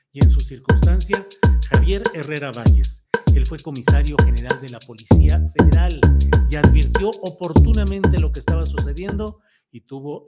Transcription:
0.21 kick, shaker
0.39 shaker
0.69 kick, cross-stick, shaker
0.83 kick, shaker
1.01 shaker
1.13 cross-stick, shaker
1.31 shaker
1.43 kick, cross-stick, shaker
1.62 shaker
1.74 kick, cross-stick, shaker
1.92 shaker
2.05 cross-stick, shaker
2.23 shaker
2.36 shaker
2.53 shaker
2.66 kick, shaker
2.84 shaker
3.14 cross-stick, shaker
3.27 kick, shaker
3.45 shaker
3.58 shaker
3.76 shaker
3.88 kick, cross-stick, shaker
4.07 shaker
4.19 kick, cross-stick, shaker
4.37 shaker
4.50 cross-stick, shaker
4.68 shaker
4.81 shaker
4.98 shaker
5.11 log drum bass D#2, kick, shaker
5.29 shaker
5.59 log drum bass D#2, kick, cross-stick, shaker
5.72 kick, shaker
5.90 shaker
6.03 log drum bass C#2, cross-stick, shaker
6.20 shaker
6.33 kick, cross-stick, shaker
6.52 shaker
6.64 log drum bass A#1, kick, cross-stick, shaker
6.82 shaker
6.94 cross-stick, shaker
7.12 shaker
7.26 shaker
7.43 shaker
7.56 log drum bass C#2, kick, shaker
7.74 shaker
7.87 shaker
8.04 log drum bass C#2, cross-stick, shaker
8.17 kick, shaker
8.35 shaker
8.48 log drum bass C#2, cross-stick, shaker
8.65 shaker
8.78 kick, cross-stick, shaker
8.97 shaker
9.09 log drum bass D#2, kick, cross-stick, shaker
9.27 shaker

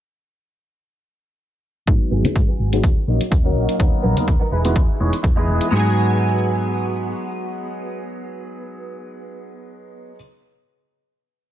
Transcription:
1.87 fingered electric bass G#2, grand piano F#3 G#3 B3 D#4 G#4, kick, closed hi-hat
2.11 fingered electric bass G#1, clean electric guitar B3 F#4 G#4, high conga, shaker
2.24 grand piano F#3 G#3 B3 D#4 G#4, muted fingered electric bass stroke, closed hi-hat, low conga, shaker
2.35 fingered electric bass G#2, kick, closed hi-hat, shaker
2.48 clean electric guitar B3 F#4 G#4, high conga
2.59 fingered electric bass G#1, shaker
2.72 grand piano F#3 G#3 B3 D#4 F#4, closed hi-hat, shaker
2.84 fingered electric bass D#2, kick, closed hi-hat
3.08 fingered electric bass A#1, grand piano F#3 A#3 C#4 D#4 D#5
3.21 muted fingered electric bass stroke, closed hi-hat
3.31 fingered electric bass D#2, muted clean electric guitar stroke, kick, closed hi-hat
3.44 grand piano F#3 A#3 C#4 D#4 A#4, clean electric guitar C#4 D#4 F#4
3.56 fingered electric bass A#1
3.69 closed hi-hat
3.80 fingered electric bass D#2, grand piano F#3 A#3 B3 D#4 A#4, kick, closed hi-hat
4.03 fingered electric bass A#1, clean electric guitar B3 D#4 A#4, high conga, shaker
4.16 grand piano F#3 A#3 B3 D#4 A#4, muted fingered electric bass stroke, closed hi-hat, low conga, shaker
4.27 fingered electric bass D#2, muted clean electric guitar stroke, kick, closed hi-hat, shaker
4.40 clean electric guitar B3 D#4 A#4, high conga
4.51 fingered electric bass E1, clean electric guitar D#4 E4 G#4, analog polysynth B4, shaker
4.65 grand piano E3 G#3 B3 D#4 F#4, analog polysynth B4, closed hi-hat
4.76 fingered electric bass E2, kick, closed hi-hat
5.00 fingered electric bass E1, grand piano E3 G#3 B3 D#4 C#5, shaker
5.13 closed hi-hat
5.23 fingered electric bass E2, muted clean electric guitar stroke, kick, closed hi-hat
5.36 grand piano E3 G#3 B3 G#4 D#5, clean electric guitar D#4 E4 G#4
5.48 fingered electric bass E1, shaker
5.61 closed hi-hat
5.68 fingered electric bass G#2, grand piano F#3 G#3, clean electric guitar B3 F#4
5.72 grand piano B3 D#4 G#4, clean electric guitar G#4

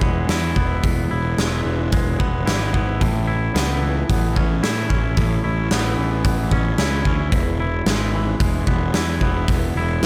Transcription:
Already playing: clean electric guitar E3 G#3 E4
0.01 picked electric bass E1, clean electric guitar B3, kick
0.28 picked electric bass E2, clean electric guitar E4, snare, open hi-hat
0.56 picked electric bass E1, clean electric guitar B3, kick
0.83 picked electric bass E1, clean electric guitar E2, kick, open hi-hat
1.11 picked electric bass E1, clean electric guitar E4
1.38 picked electric bass E1, clean electric guitar G#3, snare, open hi-hat
1.65 picked electric bass E1, clean electric guitar E3
1.92 picked electric bass E1, clean electric guitar G#3, kick, open hi-hat
2.19 picked electric bass E1, clean electric guitar B3, kick
2.46 picked electric bass G#1, clean electric guitar E4, snare, open hi-hat
2.73 picked electric bass G#1, clean electric guitar B3, kick
3.00 picked electric bass A1, clean electric guitar A2, kick, open hi-hat
3.27 clean electric guitar E4
3.54 picked electric bass C#2, clean electric guitar B3, snare, open hi-hat
3.82 clean electric guitar E3
4.09 picked electric bass A1, clean electric guitar B3, kick, open hi-hat
4.36 picked electric bass A1, clean electric guitar C#4, kick
4.63 picked electric bass A2, clean electric guitar E4, snare, open hi-hat
4.90 picked electric bass A1, clean electric guitar C#4, kick
5.17 picked electric bass A1, clean electric guitar A2, kick, open hi-hat
5.44 picked electric bass A1, clean electric guitar E4
5.71 picked electric bass A1, clean electric guitar B3, snare, open hi-hat
5.98 picked electric bass A1, clean electric guitar E3
6.25 picked electric bass A1, clean electric guitar B3, kick, open hi-hat
6.51 picked electric bass A1, clean electric guitar C#4, kick
6.78 picked electric bass C#2, clean electric guitar E4, snare, open hi-hat
7.05 picked electric bass D2, clean electric guitar C#4, kick
7.32 picked electric bass E1, clean electric guitar E2, kick, open hi-hat
7.60 clean electric guitar E4
7.86 picked electric bass G#1, clean electric guitar G#3, snare, open hi-hat
8.15 clean electric guitar E3
8.40 picked electric bass E1, clean electric guitar G#3, kick, open hi-hat
8.67 picked electric bass E1, clean electric guitar B3, kick
8.94 picked electric bass E2, clean electric guitar E4, snare, open hi-hat
9.21 picked electric bass E1, clean electric guitar B3, kick
9.48 picked electric bass E1, clean electric guitar E2, kick, open hi-hat
9.75 picked electric bass E1, clean electric guitar E4
10.02 picked electric bass E1, open hi-hat

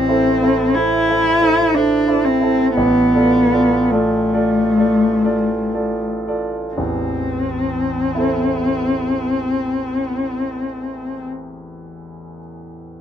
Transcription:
Already playing: grand piano A1, cello C4
0.08 grand piano E4 A4 C5
0.42 grand piano E4 A4 C5
0.74 cello E4, grand piano E4 A4 C5
1.09 grand piano E4 A4 C5
1.42 grand piano E4 A4 C5
1.74 cello D4, grand piano E4 A4 C5
2.07 grand piano E4 A4 C5
2.25 cello C4
2.41 grand piano E4 A4 C5
2.77 grand piano A1, cello B3
3.14 grand piano F4 A4 D5
3.52 grand piano F4 A4 D5
3.91 cello A3, grand piano F4 A4 D5
4.33 grand piano F4 A4 D5
4.78 grand piano F4 A4 D5
5.24 grand piano F4 A4 D5
5.74 grand piano F4 A4 D5
6.27 grand piano F4 A4 D5
6.74 grand piano A1 E2, cello C4
8.15 grand piano E4 A4 C5

